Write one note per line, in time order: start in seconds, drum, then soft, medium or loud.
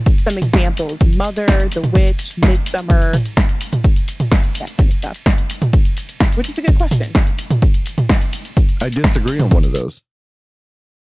0.06 kick loud
0.06 closed hi-hat medium
0.06 ride medium
0.06 maracas medium
0.18 closed hi-hat medium
0.18 maracas soft
0.30 open hi-hat loud
0.30 maracas medium
0.42 closed hi-hat medium
0.42 mid tom medium
0.42 maracas soft
0.53 kick loud
0.53 snare loud
0.53 closed hi-hat medium
0.53 ride medium
0.53 maracas medium
0.65 closed hi-hat medium
0.65 maracas soft
0.77 open hi-hat loud
0.77 maracas medium
0.89 closed hi-hat medium
0.89 maracas soft
1.00 kick loud
1.00 closed hi-hat medium
1.00 ride medium
1.00 maracas medium
1.13 closed hi-hat medium
1.13 maracas soft
1.24 open hi-hat loud
1.24 maracas medium
1.36 closed hi-hat medium
1.36 maracas soft
1.47 kick loud
1.47 snare loud
1.47 closed hi-hat medium
1.47 ride medium
1.47 maracas medium
1.60 closed hi-hat medium
1.60 maracas soft
1.72 open hi-hat loud
1.72 maracas loud
1.83 closed hi-hat medium
1.83 mid tom medium
1.83 maracas soft
1.95 kick loud
1.95 closed hi-hat medium
1.95 ride medium
1.95 maracas medium
2.07 closed hi-hat medium
2.07 maracas soft
2.19 open hi-hat loud
2.19 maracas loud
2.30 closed hi-hat medium
2.30 maracas soft
2.43 kick loud
2.43 snare loud
2.43 closed hi-hat medium
2.43 ride medium
2.43 maracas medium
2.55 closed hi-hat medium
2.55 maracas soft
2.66 open hi-hat loud
2.66 maracas loud
2.78 closed hi-hat medium
2.78 maracas soft
2.90 kick loud
2.90 closed hi-hat medium
2.90 ride medium
2.90 maracas medium
3.02 closed hi-hat soft
3.02 maracas soft
3.13 mid tom medium
3.13 open hi-hat loud
3.13 maracas loud
3.25 closed hi-hat medium
3.25 maracas soft
3.37 kick loud
3.37 snare loud
3.37 closed hi-hat medium
3.37 ride medium
3.37 maracas medium
3.49 closed hi-hat medium
3.49 maracas soft
3.61 open hi-hat loud
3.61 maracas loud
3.72 closed hi-hat medium
3.72 mid tom medium
3.72 maracas soft
3.84 kick loud
3.84 closed hi-hat medium
3.84 ride medium
3.84 maracas medium
3.96 closed hi-hat medium
3.96 maracas soft
4.08 open hi-hat loud
4.08 maracas medium
4.20 closed hi-hat medium
4.20 mid tom medium
4.20 maracas soft
4.31 kick loud
4.31 snare loud
4.31 closed hi-hat medium
4.31 ride medium
4.31 maracas medium
4.43 closed hi-hat medium
4.43 maracas soft
4.54 open hi-hat loud
4.54 maracas medium
4.67 closed hi-hat medium
4.67 maracas soft
4.78 kick loud
4.78 closed hi-hat medium
4.78 ride medium
4.78 maracas medium
4.91 closed hi-hat soft
4.91 maracas soft
5.02 open hi-hat loud
5.02 maracas medium
5.14 closed hi-hat medium
5.14 maracas soft
5.26 kick loud
5.26 snare loud
5.26 closed hi-hat medium
5.26 ride medium
5.26 maracas medium
5.38 closed hi-hat medium
5.38 maracas soft
5.50 open hi-hat loud
5.50 maracas loud
5.61 closed hi-hat medium
5.61 mid tom medium
5.61 maracas soft
5.73 kick loud
5.73 closed hi-hat medium
5.73 ride medium
5.73 maracas medium
5.85 closed hi-hat medium
5.85 maracas soft
5.97 open hi-hat loud
5.97 maracas loud
6.09 closed hi-hat medium
6.09 maracas soft
6.20 kick loud
6.20 snare loud
6.20 closed hi-hat medium
6.20 ride medium
6.20 maracas medium
6.32 closed hi-hat medium
6.32 maracas soft
6.44 open hi-hat loud
6.44 maracas medium
6.56 closed hi-hat medium
6.56 maracas soft
6.68 kick loud
6.68 closed hi-hat medium
6.68 ride medium
6.68 maracas medium
6.80 closed hi-hat medium
6.80 maracas soft
6.91 mid tom loud
6.91 open hi-hat loud
6.91 maracas medium
7.03 closed hi-hat medium
7.03 maracas soft
7.15 kick loud
7.15 snare loud
7.15 closed hi-hat medium
7.15 ride medium
7.15 maracas medium
7.27 closed hi-hat medium
7.27 maracas soft
7.38 open hi-hat loud
7.38 maracas loud
7.51 closed hi-hat medium
7.51 mid tom medium
7.51 maracas soft
7.62 kick loud
7.62 closed hi-hat medium
7.62 ride medium
7.62 maracas soft
7.74 closed hi-hat medium
7.74 maracas soft
7.86 open hi-hat loud
7.86 maracas medium
7.98 closed hi-hat medium
7.98 mid tom medium
7.98 maracas soft
8.09 kick loud
8.09 snare loud
8.09 closed hi-hat medium
8.09 ride medium
8.09 maracas medium
8.21 closed hi-hat medium
8.21 maracas soft
8.33 open hi-hat loud
8.33 maracas medium
8.45 closed hi-hat medium
8.45 maracas soft
8.57 kick loud
8.57 closed hi-hat medium
8.57 ride medium
8.57 maracas medium
8.68 closed hi-hat medium
8.68 maracas soft
8.80 open hi-hat loud
8.80 maracas medium
8.92 closed hi-hat medium
8.92 maracas soft
9.04 kick loud
9.04 snare loud
9.04 closed hi-hat medium
9.04 ride medium
9.04 maracas soft
9.16 closed hi-hat medium
9.16 maracas soft
9.28 open hi-hat medium
9.28 maracas medium
9.39 closed hi-hat medium
9.39 mid tom medium
9.39 maracas soft
9.51 kick loud
9.51 closed hi-hat medium
9.51 ride medium
9.51 maracas soft
9.63 closed hi-hat medium
9.63 maracas soft
9.75 open hi-hat loud
9.75 maracas medium